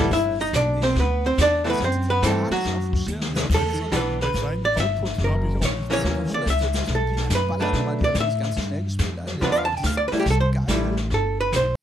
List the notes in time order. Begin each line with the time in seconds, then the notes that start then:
0.00 E4 A4
0.11 G1 E4 E5, brush sweep, kick, snare
0.41 D#4 D#5
0.53 B1 D4 D5, kick, snare, hi-hat pedal
0.82 C4 C5, snare
0.95 D2 B3, brush sweep, kick, snare
1.00 B4
1.26 C4 C5
1.38 E2 D5, kick, snare, hi-hat pedal
1.42 D4
1.64 E3 A3 C4, snare
1.69 B3 B4
1.80 F#2, brush sweep, kick, snare
1.84 C4 C5
2.10 B3 B4
2.22 G2 E3 A3 C4, kick, snare, hi-hat pedal
2.26 A4
2.50 F#3 F#4, muted upright bass stroke, snare
2.65 F#2, brush sweep, kick, snare
2.93 kick
3.06 D#2, hi-hat pedal
3.21 snare
3.36 snare
3.50 E2, brush sweep, kick, snare, crash
3.54 A4
3.92 B1 E3 B3 D4 G4, kick, snare, hi-hat pedal
3.96 B4
4.21 B4, snare
4.34 A1, brush sweep, kick, snare
4.65 D5
4.77 G1 E5, kick, snare, hi-hat pedal
5.05 snare
5.18 F#1, brush sweep, kick, snare
5.24 A#4
5.61 A#1 C#5, kick, snare, hi-hat pedal
5.90 E3 A#3 C#4 C#5, snare
6.04 D#2, brush sweep, kick, snare
6.31 D5, muted upright bass stroke
6.46 C#2, kick, snare, hi-hat pedal
6.50 E5
6.60 snare
6.74 snare
6.87 B1, brush sweep, kick, snare
6.95 A4
7.17 snare
7.30 F#2, kick, snare, hi-hat pedal
7.35 B4
7.60 F#3 A3 D4 B4
7.73 B2, brush sweep, kick, snare
8.01 D5, kick
8.14 A2, kick, snare, hi-hat pedal
8.20 E5
8.43 snare
8.57 G2, brush sweep, kick, snare
8.99 F2, kick, snare, hi-hat pedal
9.27 snare
9.41 E2 F3 B3 D4 B4, brush sweep, kick, snare
9.52 D5
9.59 F5
9.65 A5
9.77 G5
9.83 D2 F5, kick, snare, hi-hat pedal
9.97 D5
10.08 G3 B4, muted upright bass stroke, snare
10.12 A3 E4
10.20 G4
10.26 C2, brush sweep, kick, snare
10.30 A4
10.40 C5
10.68 A1 G3 A3 E4, kick, snare, hi-hat pedal
10.97 snare
11.10 G1 A4, brush sweep, kick, snare
11.41 B4
11.52 B1 C5, kick, snare, hi-hat pedal